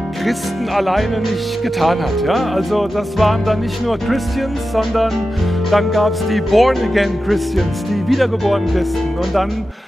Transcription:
0.00 0.93 D#2 medium
0.00 0.95 D#3 medium
0.00 0.10 G3 medium
0.00 0.11 C#4 medium
0.00 0.11 F4 medium
0.14 0.38 G3 medium
0.14 0.38 C#4 soft
0.14 0.38 F4 medium
0.14 snare soft
0.42 0.95 G3 soft
0.42 0.95 C#4 soft
0.42 0.95 F4 medium
0.42 cross-stick medium
0.42 snare soft
0.69 kick soft
0.69 snare soft
0.96 2.03 G#1 loud
0.96 2.04 G#2 medium
0.96 1.52 F3 medium
0.96 1.52 A#3 medium
0.96 1.52 C4 medium
0.96 2.12 A#4 loud
0.96 kick medium
0.96 snare soft
1.24 cross-stick medium
1.24 snare soft
1.52 snare soft
1.79 2.30 F3 medium
1.79 2.30 A#3 medium
1.79 2.30 C4 medium
1.79 kick soft
1.79 snare soft
2.06 3.13 D#2 medium
2.06 3.14 D#3 soft
2.06 kick medium
2.06 cross-stick medium
2.06 snare soft
2.10 2.39 G#4 medium
2.34 3.13 F3 soft
2.34 3.13 A#3 medium
2.34 3.13 C4 medium
2.34 2.67 D#4 medium
2.34 snare soft
2.62 2.93 F4 medium
2.62 snare soft
2.89 4.00 G4 medium
2.89 kick soft
2.89 snare soft
3.16 4.23 G1 loud
3.16 4.24 G2 medium
3.16 3.72 F3 medium
3.16 3.72 A#3 medium
3.16 3.72 D4 medium
3.16 kick medium
3.16 cross-stick medium
3.16 snare soft
3.45 snare soft
3.72 cross-stick medium
3.72 snare soft
3.99 4.50 E3 medium
3.99 4.51 A#3 medium
3.99 4.51 D4 medium
3.99 kick soft
3.99 snare soft
4.27 5.33 C2 medium
4.27 5.34 C3 medium
4.27 kick medium
4.27 snare soft
4.55 5.05 E3 soft
4.55 5.06 A#3 medium
4.55 5.06 D4 medium
4.55 snare soft
4.82 cross-stick soft
4.82 snare soft
5.09 6.15 A3 medium
5.09 6.15 D4 medium
5.09 6.16 G4 medium
5.09 kick soft
5.09 snare soft
5.36 6.43 F2 loud
5.36 6.45 F3 medium
5.36 6.49 A4 loud
5.36 kick medium
5.36 snare soft
5.64 cross-stick medium
5.64 snare soft
5.92 snare soft
6.19 6.70 A3 medium
6.19 6.70 D4 medium
6.19 6.71 G4 medium
6.19 kick soft
6.19 snare soft
6.46 7.53 C2 medium
6.46 7.54 C3 medium
6.46 6.77 G4 loud
6.46 kick medium
6.46 cross-stick medium
6.46 snare soft
6.74 7.53 A3 medium
6.74 7.53 D4 medium
6.74 7.32 F4 medium
6.74 7.53 G4 medium
6.74 snare soft
7.02 snare soft
7.29 7.60 E4 medium
7.29 kick soft
7.29 snare soft
7.57 8.63 G2 loud
7.57 8.64 G2 medium
7.57 8.12 F3 medium
7.57 8.12 A#3 medium
7.57 8.15 D4 medium
7.57 8.12 D4 medium
7.57 kick medium
7.57 cross-stick medium
7.57 snare soft
7.85 snare soft
8.12 8.42 F4 medium
8.12 cross-stick medium
8.12 snare soft
8.39 8.90 A#3 medium
8.39 8.90 E4 medium
8.39 9.50 E4 medium
8.39 8.90 A4 medium
8.39 kick soft
8.39 snare soft
8.66 9.71 C2 medium
8.66 9.71 C3 medium
8.66 kick medium
8.66 snare soft
8.93 9.71 A#3 medium
8.93 9.71 E4 medium
8.93 9.71 A4 medium
8.93 snare soft
9.22 cross-stick medium
9.22 snare soft
9.49 kick soft
9.49 snare soft

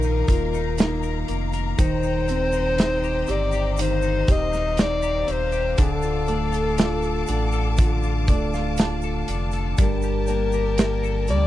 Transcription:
0.00 0.24 A#1 loud
0.00 1.74 D#3 medium
0.00 1.78 D#3 medium
0.00 0.24 A#3 medium
0.00 0.28 A#3 medium
0.00 1.75 A#3 medium
0.00 0.78 D#4 medium
0.00 0.26 F4 medium
0.00 1.02 A#4 medium
0.00 1.26 A#4 medium
0.00 1.75 F5 medium
0.00 5.75 A#5 medium
0.00 shaker medium
0.04 0.54 D#4 medium
0.28 1.24 D#1 medium
0.28 0.78 A#3 medium
0.28 1.74 F4 soft
0.28 kick medium
0.28 closed hi-hat medium
0.28 shaker soft
0.54 2.03 D#4 medium
0.54 shaker soft
0.78 1.27 A#3 medium
0.78 1.75 D#4 medium
0.78 snare loud
0.78 closed hi-hat medium
0.78 shaker medium
1.03 1.52 A#4 medium
1.03 shaker soft
1.28 1.75 F1 loud
1.28 1.89 A#3 medium
1.28 closed hi-hat medium
1.53 1.88 A#4 medium
1.53 closed hi-hat soft
1.53 shaker soft
1.78 3.25 D#1 loud
1.78 5.74 D#3 medium
1.78 3.77 D#3 medium
1.78 5.74 C5 medium
1.78 3.32 C5 loud
1.78 3.76 G5 medium
1.78 kick medium
1.78 closed hi-hat medium
1.78 shaker medium
2.03 2.52 D#4 medium
2.03 shaker soft
2.28 4.24 C4 medium
2.28 2.77 C4 medium
2.28 closed hi-hat medium
2.28 shaker soft
2.52 4.02 D#4 medium
2.52 shaker soft
2.77 3.27 C4 medium
2.77 3.77 D#4 medium
2.77 snare medium
2.77 closed hi-hat medium
2.77 shaker medium
3.04 3.52 G4 medium
3.04 shaker soft
3.27 4.25 G1 medium
3.27 4.26 C4 medium
3.27 4.27 G4 medium
3.27 3.73 D5 medium
3.27 closed hi-hat medium
3.27 shaker medium
3.52 5.01 G4 medium
3.52 shaker soft
3.73 3.83 D5 medium
3.77 5.77 D#3 medium
3.77 4.77 D#4 medium
3.77 9.74 F5 medium
3.77 closed hi-hat loud
3.77 shaker medium
3.82 4.33 C5 loud
4.02 4.51 D#4 medium
4.02 shaker soft
4.27 5.24 D#1 medium
4.27 4.77 C4 medium
4.27 5.74 G4 medium
4.27 kick medium
4.27 closed hi-hat medium
4.27 shaker soft
4.32 4.83 D#5 loud
4.52 5.88 D#4 medium
4.52 snare soft
4.52 shaker soft
4.77 5.26 C4 medium
4.77 5.75 D#4 medium
4.77 snare loud
4.77 closed hi-hat medium
4.77 shaker medium
4.82 5.33 D5 loud
5.02 5.51 G4 medium
5.02 shaker medium
5.27 5.75 D#1 loud
5.27 5.88 C4 medium
5.27 closed hi-hat medium
5.32 5.80 C5 medium
5.52 5.88 G4 medium
5.52 closed hi-hat soft
5.52 shaker soft
5.78 7.25 D1 loud
5.78 7.78 D3 medium
5.78 7.27 D3 medium
5.78 8.76 A4 medium
5.78 11.47 A5 medium
5.78 9.74 D6 medium
5.78 kick medium
5.78 closed hi-hat medium
5.78 shaker medium
6.02 6.51 F4 medium
6.02 shaker soft
6.27 8.24 A3 medium
6.27 6.78 D4 medium
6.27 closed hi-hat medium
6.27 shaker soft
6.52 8.03 F4 medium
6.52 closed hi-hat medium
6.52 shaker medium
6.78 7.28 D4 medium
6.78 7.77 F4 medium
6.78 snare medium
6.78 closed hi-hat medium
6.78 shaker medium
7.02 7.53 A4 medium
7.02 shaker soft
7.27 8.30 A1 medium
7.27 9.25 D3 medium
7.27 8.28 D4 medium
7.27 closed hi-hat medium
7.27 shaker medium
7.52 9.03 A4 medium
7.52 shaker soft
7.77 11.28 D3 medium
7.77 8.77 F4 soft
7.77 kick medium
7.77 closed hi-hat loud
7.77 shaker medium
8.03 8.53 F4 medium
8.03 shaker soft
8.27 9.24 D1 loud
8.27 9.75 A3 medium
8.27 8.78 D4 medium
8.27 8.52 D5 medium
8.27 kick medium
8.27 closed hi-hat medium
8.27 shaker soft
8.54 9.89 F4 medium
8.54 8.77 F5 medium
8.54 snare soft
8.54 shaker soft
8.77 9.28 D4 medium
8.77 9.76 F4 soft
8.77 9.75 A5 medium
8.77 snare medium
8.77 closed hi-hat medium
8.77 shaker medium
9.02 9.53 A4 medium
9.02 shaker soft
9.28 9.75 F1 loud
9.28 10.29 D4 medium
9.28 closed hi-hat medium
9.28 shaker soft
9.52 10.07 A4 medium
9.52 closed hi-hat soft
9.52 shaker soft
9.77 11.30 G1 medium
9.77 11.47 G2 medium
9.77 11.27 G3 medium
9.77 11.47 G5 medium
9.77 kick loud
9.77 closed hi-hat medium
9.77 shaker medium
9.82 11.26 A#4 medium
10.02 10.53 G4 soft
10.02 shaker soft
10.27 10.78 A#3 medium
10.27 11.47 D4 medium
10.27 closed hi-hat medium
10.27 shaker soft
10.52 11.47 G4 medium
10.52 shaker medium
10.78 11.28 A#3 medium
10.78 11.47 G4 medium
10.78 snare loud
10.78 closed hi-hat medium
10.78 shaker medium
11.04 11.47 A4 medium
11.04 shaker soft
11.27 11.47 D2 medium
11.27 11.47 G3 medium
11.27 11.47 A#3 medium
11.27 11.47 D5 medium
11.27 closed hi-hat medium
11.27 shaker medium

